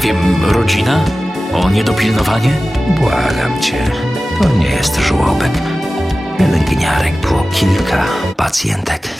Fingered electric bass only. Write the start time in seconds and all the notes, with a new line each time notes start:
0.10 E2
0.23 D2
0.38 E2
0.94 F#2
1.06 F#3
1.50 F#2
1.91 A2
2.47 A1
2.75 B1
3.18 B1
3.31 B2
3.74 B1
4.02 B2
4.30 E2
4.58 F#2
4.72 C#2
4.86 D2
4.99 E2
5.43 B2
5.55 E3
5.98 E2
6.39 G2
6.96 E2
7.23 F#2
7.67 F#2
7.79 F#3
8.23 F#2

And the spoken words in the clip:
wiem, rodzina? O niedopilnowanie? Błagam cię, to nie jest żłobek. Pielęgniarek było kilka, pacjentek